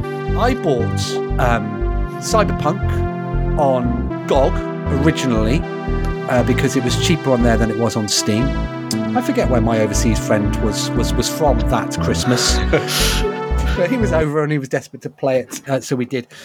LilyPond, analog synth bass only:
\new Staff \with { instrumentName = "Analog synth bass" } { \clef bass \time 4/4 \key a \minor \tempo 4 = 118 r8 g,,16 g,,16 r8 g,16 g,16 r8 g,,16 g,,16 r8 g,,16 g,,16 | r8 f,,16 f,,16 r8 f,,16 f,,16 r8 f,,16 f,,16 r8 c,16 c,16 | r8 e,,16 e,,16 r8 e,16 e,16 r8 e,,16 e,,16 r8 e,,16 e,,16 | r8 a,,16 a,,16 r8 a,,16 a,,16 r8 a,,16 a,,16 r4 |
r8 a,,16 a,,16 r8 a,16 a,16 r8 a,,16 a,,16 r8 a,,16 a,,16 | r8 a,,16 a,,16 r8 a,,16 a,,16 r8 a,,16 a,,16 r8 e,16 e,16 | r8 b,,16 b,,16 r8 fis,,16 fis,,16 r8 b,,16 b,,16 r8 b,,16 b,,16 | }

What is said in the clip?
I bought um, Cyberpunk on GOG originally uh, because it was cheaper on there than it was on Steam. I forget where my overseas friend was was was from that Christmas. but he was over and he was desperate to play it, uh, so we did.